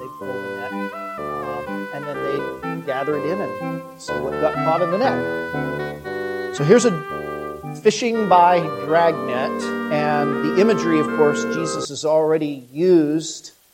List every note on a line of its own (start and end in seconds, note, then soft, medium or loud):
0.00 0.21 C6 soft
0.21 0.62 G2 soft
0.21 0.95 B4 medium
0.70 0.87 G3 soft
0.70 0.86 D4 soft
0.70 0.80 G5 soft
0.94 1.20 E5 medium
1.18 1.58 D2 soft
1.18 1.44 D5 soft
1.43 1.66 C5 medium
1.67 1.83 G3 soft
1.67 1.83 D4 soft
1.67 2.05 B4 medium
1.67 1.75 G5 soft
2.03 2.14 A4 soft
2.14 2.55 C2 soft
2.14 2.38 G4 medium
2.39 2.50 B4 medium
2.63 2.79 E3 soft
2.63 2.79 C4 soft
2.63 2.74 A4 medium
2.63 2.72 G5 soft
2.87 3.12 G4 medium
3.12 3.52 G2 soft
3.12 3.83 C5 medium
3.60 3.76 E3 soft
3.60 3.77 C4 soft
3.60 3.69 G5 soft
4.08 4.48 D2 medium
4.08 4.18 B4 medium
4.31 4.56 A4 medium
4.55 4.71 D3 soft
4.55 4.71 C4 soft
4.55 4.80 E5 medium
4.55 4.65 F#5 medium
4.79 4.93 D5 medium
4.92 5.03 C5 medium
5.03 5.45 E2 medium
5.03 5.19 B2 soft
5.03 5.19 B3 soft
5.03 5.77 B4 medium
5.03 5.13 G5 soft
5.53 5.96 D2 medium
5.53 5.69 D3 soft
5.53 5.70 C4 soft
5.53 5.63 F#5 soft
5.79 5.91 F#4 medium
6.05 6.49 G2 medium
6.05 6.59 F#4 medium
6.57 6.74 D3 soft
6.57 6.74 B3 soft
6.57 7.63 G4 soft
6.57 6.68 G5 soft
7.11 7.54 D2 soft
7.63 7.79 D3 soft
7.63 7.79 B3 soft
7.63 7.72 G5 soft
8.14 10.06 G2 soft
8.14 8.61 G4 soft
8.14 8.40 A#4 soft
8.14 9.09 D6 soft
8.38 8.65 C5 medium
8.63 9.14 A#4 soft
8.63 8.87 D5 medium
8.88 9.14 D#5 medium
9.12 11.58 A#3 soft
9.12 9.62 A4 soft
9.12 9.38 D5 soft
9.12 9.61 C6 soft
9.36 9.63 C5 soft
9.61 10.09 G4 soft
9.61 9.97 A#4 medium
9.61 10.09 D6 soft
9.98 10.12 A4 medium
10.10 11.85 C2 soft
10.10 10.35 G4 medium
10.10 11.06 G4 soft
10.10 10.60 D#6 soft
10.33 10.60 A#4 medium
10.58 10.84 A4 medium
10.58 11.09 C6 soft
10.83 11.07 G4 medium
11.08 11.56 A4 soft
11.08 11.79 C5 medium
11.08 11.59 F6 soft
11.57 11.85 G4 medium
11.57 11.85 G4 soft
11.57 11.85 D#6 soft